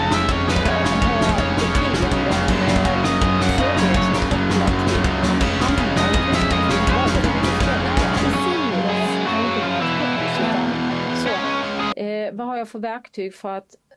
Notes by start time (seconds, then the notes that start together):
Already playing: G#3 C#4 A5
0.11 F1 C#3 G#3 C#4 E5, snare
0.29 F2 C#3 G#3 C#4 C#5, kick, ride
0.48 C#3 G#3 C#4 B4, snare
0.56 kick
0.66 F2 C#3 G#3 C#4 C#5, kick, ride
0.84 F1 C#3 G#3 C#4 C#5, snare
1.01 F1 C#3 G#3 C#4, kick, ride
1.21 C#3 G#3 C#4, snare
1.29 kick
1.38 F1 C#3 G#3 C#4, kick, ride
1.57 F1 C#3 G#3 C#4, snare
1.75 F1 C#3 G#3 C#4, kick, ride
1.93 C#3 G#3 C#4, snare
2.02 kick
2.11 B1 C#3 G#3 C#4, kick, ride
2.30 F1 C#3 G#3 C#4, snare
2.48 F#1 F#2 C#3 F#3, kick, crash
2.66 F#2 C#3 F#3, snare
2.76 kick
2.85 F#1 F#2 C#3 F#3, kick, ride
3.04 F#1 F#2 C#3 F#3 D#5, snare
3.21 F#2 C#3 F#3, kick, ride
3.41 F#2 C#3 F#3 F#5, snare
3.49 kick
3.58 F#2 C#3 F#3 D#5, kick, ride
3.76 F#1 F#2 C#3 F#3 C#5, snare
3.94 F#1 F#2 C#3 F#3 C#5, kick, ride
4.13 F#2 C#3 F#3, snare
4.22 kick
4.31 F#1 F#2 C#3 F#3, kick, ride
4.49 F#1 F#2 C#3 F#3, snare
4.67 F#1 F#2 C#3 F#3, kick, ride
4.87 F#2 C#3 F#3, snare
4.95 kick
5.04 C#2 F#2 C#3 F#3, kick, ride
5.22 D#2 F#2 C#3 F#3, snare
5.41 F1 C#3 G#3 C#4, kick, crash
5.59 C#3 G#3 C#4, snare
5.68 kick
5.78 F1 C#3 G#3 C#4, kick, ride
5.96 F1 C#3 G#3 C#4 D#5, snare
6.13 F2 C#3 G#3 C#4, kick, ride
6.32 C#3 G#3 C#4 E5, snare
6.42 kick
6.50 F2 C#3 G#3 C#4 D#5, kick, ride
6.69 F1 C#3 G#3 C#4 C#5, snare
6.87 F1 C#3 G#3 C#4 C#5, kick, ride
7.06 C#3 G#3 C#4, snare
7.15 kick
7.24 F1 C#3 G#3 C#4, kick, ride
7.42 F1 C#3 G#3 C#4, snare
7.60 F1 C#3 G#3 C#4, kick, snare
7.79 C#3 G#3 C#4
7.97 B1 C#3 G#3 C#4, kick, snare
8.15 F1 C#3 G#3 C#4, snare
8.34 F#2 C#3 F#3 C#4 C#5
8.52 F#2 C#3 F#3
8.71 F#2 C#3 F#3
8.89 F#2 C#3 F#3 G#3 G#4
9.08 F#2 C#3 F#3
9.26 F#2 C#3 F#3 F#4
9.43 F#2 C#3 F#3
9.62 F#2 C#3 F3 F#3 F4
9.80 E2 B2 E3 E4
9.99 E2 B2 E3
10.17 E2 B2 E3
10.35 E2 B2 E3
10.54 E2 B2 E3
10.72 E2 B2 E3
10.90 E2 B2 E3
11.08 E2 B2 E3
11.26 C#3 G#3 C#4 C#5
11.44 C#3 G#3 C#4
11.62 C#3 G#3 C#4
11.80 C#3 G#3 C#4 G#4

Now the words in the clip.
ha, ha beteenden, eh, förberedelser kopplat till hur man hamnar i tillstånd. För det är inte bara så liksom, nu ska jag vara Nej, glad. precis. Nej, det är Nej. inte hokus pokus Nej. utan så. Eh, vad har jag för verktyg för att